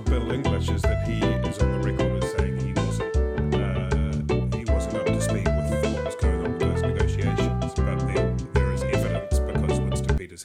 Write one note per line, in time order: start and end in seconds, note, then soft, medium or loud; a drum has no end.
0.06 0.60 G3 medium
0.06 0.60 B3 soft
0.06 0.61 E4 medium
0.06 kick loud
0.06 closed hi-hat medium
0.30 0.36 E2 medium
0.30 0.36 B2 medium
0.30 cross-stick medium
0.44 0.82 E1 medium
0.44 0.54 E3 medium
0.44 0.54 G3 medium
0.44 0.55 B3 medium
0.44 0.57 E4 medium
0.44 0.57 G4 medium
0.44 0.57 B4 medium
0.44 closed hi-hat medium
0.68 0.75 E2 medium
0.68 0.74 B2 medium
0.68 0.75 E4 soft
0.68 0.75 G4 medium
0.68 0.74 B4 medium
0.83 1.06 G1 medium
0.83 1.23 E5 loud
0.83 kick medium
0.83 cross-stick medium
0.83 closed hi-hat medium
1.05 1.22 A1 medium
1.05 1.13 E2 medium
1.05 1.13 B2 medium
1.05 closed hi-hat soft
1.22 1.45 B1 medium
1.22 1.31 E3 medium
1.22 1.31 G3 medium
1.22 1.31 B3 medium
1.22 1.34 E4 medium
1.22 1.34 G4 medium
1.22 1.34 B4 medium
1.22 1.62 D5 medium
1.22 closed hi-hat medium
1.44 1.51 E2 medium
1.44 1.51 B2 medium
1.44 1.52 E4 soft
1.44 1.51 G4 medium
1.44 1.51 B4 medium
1.44 closed hi-hat soft
1.59 1.98 C2 loud
1.59 2.14 G3 medium
1.59 2.14 C4 soft
1.59 2.15 E4 medium
1.59 2.00 B4 medium
1.59 kick medium
1.59 closed hi-hat medium
1.83 1.90 C3 medium
1.83 closed hi-hat medium
1.99 2.22 B1 medium
1.99 2.08 E3 medium
1.99 2.08 G3 medium
1.99 2.08 C4 medium
1.99 2.11 E4 medium
1.99 2.11 G4 medium
1.99 2.22 C5 medium
1.99 2.12 C5 medium
1.99 closed hi-hat medium
2.22 2.28 C3 medium
2.22 2.29 E4 medium
2.22 2.29 G4 medium
2.22 2.72 A4 medium
2.22 2.28 C5 medium
2.22 closed hi-hat medium
2.38 2.75 C2 medium
2.38 kick loud
2.38 cross-stick medium
2.38 closed hi-hat medium
2.60 2.67 C3 medium
2.60 closed hi-hat soft
2.75 2.98 A1 medium
2.75 2.84 E3 medium
2.75 2.85 G3 medium
2.75 2.85 C4 medium
2.75 2.88 E4 medium
2.75 2.89 G4 medium
2.75 2.81 B4 medium
2.75 2.89 C5 medium
2.75 cross-stick medium
2.75 open hi-hat medium
2.91 2.99 B4 medium
3.00 3.07 E4 medium
3.00 3.06 G4 medium
3.00 4.11 A4 medium
3.00 3.06 C5 medium
3.14 3.69 F#3 medium
3.14 3.69 A3 soft
3.14 3.69 D4 medium
3.14 kick loud
3.14 closed hi-hat medium
3.37 3.43 D2 medium
3.37 3.53 D2 medium
3.37 3.43 A2 medium
3.37 cross-stick medium
3.52 3.91 C2 medium
3.52 3.62 F#3 medium
3.52 3.62 A3 medium
3.52 3.62 D4 medium
3.52 3.65 F#4 medium
3.52 3.65 A4 medium
3.52 3.66 D5 medium
3.52 closed hi-hat medium
3.75 3.82 D2 medium
3.75 3.82 A2 medium
3.75 3.83 F#4 soft
3.75 3.83 A4 medium
3.75 3.82 D5 medium
3.91 4.29 D2 medium
3.91 kick loud
3.91 cross-stick loud
3.91 closed hi-hat medium
4.13 4.21 D2 medium
4.13 4.21 A2 medium
4.13 closed hi-hat medium
4.29 4.53 B1 medium
4.29 4.39 F#3 medium
4.29 4.39 A3 medium
4.29 4.40 D4 medium
4.29 4.42 F#4 medium
4.29 4.42 A4 medium
4.29 4.42 D5 medium
4.29 closed hi-hat medium
4.52 4.59 D2 medium
4.52 4.59 A2 medium
4.52 4.60 F#4 soft
4.52 4.60 A4 medium
4.52 4.59 D5 medium
4.52 closed hi-hat medium
4.66 6.18 E3 soft
4.66 6.19 A3 soft
4.66 6.19 C4 medium
4.66 4.95 E5 loud
4.66 kick loud
4.66 closed hi-hat medium
4.90 4.98 A2 medium
4.90 4.98 E3 medium
4.90 closed hi-hat soft
4.94 5.21 C5 loud
5.06 5.45 A1 medium
5.06 5.17 A3 medium
5.06 5.17 C4 medium
5.06 5.17 E4 medium
5.06 5.18 A4 medium
5.06 5.19 C5 medium
5.06 5.19 E5 medium
5.06 closed hi-hat medium
5.20 5.26 D5 loud
5.29 5.36 A2 medium
5.29 5.36 E3 medium
5.29 5.37 A4 medium
5.29 5.36 C5 medium
5.29 5.36 E5 medium
5.29 closed hi-hat medium
5.45 6.04 D2 medium
5.45 5.72 E5 loud
5.45 kick loud
5.45 cross-stick loud
5.45 closed hi-hat medium
5.68 5.75 A2 medium
5.68 5.75 E3 medium
5.68 closed hi-hat soft
5.72 5.98 C5 loud
5.83 5.93 A3 medium
5.83 5.93 C4 medium
5.83 5.94 E4 medium
5.83 5.95 A4 medium
5.83 5.96 C5 medium
5.83 5.97 E5 medium
5.83 cross-stick medium
5.83 open hi-hat medium
5.97 6.24 B4 medium
6.06 6.14 A4 medium
6.06 6.13 C5 medium
6.06 6.13 E5 medium
6.21 7.73 E3 medium
6.21 7.73 G3 soft
6.21 7.74 B3 medium
6.21 6.74 A4 medium
6.21 kick loud
6.21 closed hi-hat medium
6.45 6.52 E2 medium
6.45 6.52 B2 medium
6.45 cross-stick medium
6.60 6.99 E1 medium
6.60 6.71 G3 medium
6.60 6.71 B3 medium
6.60 6.71 E4 medium
6.60 6.73 G4 medium
6.60 6.73 B4 medium
6.60 6.74 E5 medium
6.60 closed hi-hat medium
6.75 7.28 A4 medium
6.84 6.91 E2 medium
6.84 6.91 B2 medium
6.84 6.91 G4 medium
6.84 6.91 B4 medium
6.84 6.90 E5 medium
7.00 7.22 G1 medium
7.00 kick medium
7.00 cross-stick medium
7.00 closed hi-hat medium
7.21 7.39 A1 medium
7.21 7.30 E2 medium
7.21 7.30 B2 medium
7.21 closed hi-hat soft
7.26 7.77 G4 medium
7.38 7.61 B1 medium
7.38 7.48 G3 medium
7.38 7.48 B3 medium
7.38 7.48 E4 medium
7.38 7.50 G4 medium
7.38 7.51 B4 medium
7.38 7.51 E5 medium
7.38 closed hi-hat medium
7.62 7.68 E2 medium
7.62 7.68 B2 medium
7.62 7.69 G4 medium
7.62 7.68 B4 medium
7.62 7.68 E5 medium
7.62 closed hi-hat medium
7.76 8.14 C2 loud
7.76 8.89 E3 medium
7.76 8.89 G3 soft
7.76 8.90 C4 medium
7.76 8.17 G4 medium
7.76 kick medium
7.76 closed hi-hat medium
8.00 8.07 C3 medium
8.00 closed hi-hat medium
8.15 8.38 B1 medium
8.15 8.25 G3 medium
8.15 8.25 C4 medium
8.15 8.25 E4 medium
8.15 8.27 G4 medium
8.15 8.25 A4 medium
8.15 8.28 C5 medium
8.15 8.28 E5 medium
8.15 closed hi-hat medium
8.39 8.45 C3 medium
8.39 closed hi-hat medium
8.54 8.92 C2 medium
8.54 8.82 B4 loud
8.54 kick loud
8.54 cross-stick loud
8.54 closed hi-hat medium
8.77 8.84 C3 medium
8.77 9.07 C5 medium
8.77 closed hi-hat soft
8.93 9.15 A1 medium
8.93 9.03 G3 medium
8.93 9.03 C4 medium
8.93 9.03 E4 medium
8.93 9.05 G4 medium
8.93 9.05 C5 medium
8.93 9.05 E5 medium
8.93 cross-stick medium
8.93 open hi-hat medium
9.07 10.18 D5 medium
9.15 9.23 G4 soft
9.15 9.22 C5 medium
9.15 9.22 E5 medium
9.31 10.18 F#3 soft
9.31 10.18 A3 medium
9.31 10.18 D4 medium
9.31 kick loud
9.31 closed hi-hat medium
9.55 9.70 D2 medium
9.55 9.61 D2 medium
9.55 9.61 A2 medium
9.55 cross-stick medium
9.69 10.07 C2 medium
9.69 9.79 A3 medium
9.69 9.79 D4 medium
9.69 9.81 F#4 medium
9.69 9.80 F#4 medium
9.69 9.82 A4 medium
9.69 9.82 D5 medium
9.69 closed hi-hat medium
9.92 9.99 D2 medium
9.92 9.99 A2 medium
9.92 10.00 F#4 medium
9.92 9.99 A4 medium
9.92 9.99 D5 medium
10.08 10.18 D2 medium
10.08 kick medium
10.08 cross-stick loud
10.08 closed hi-hat medium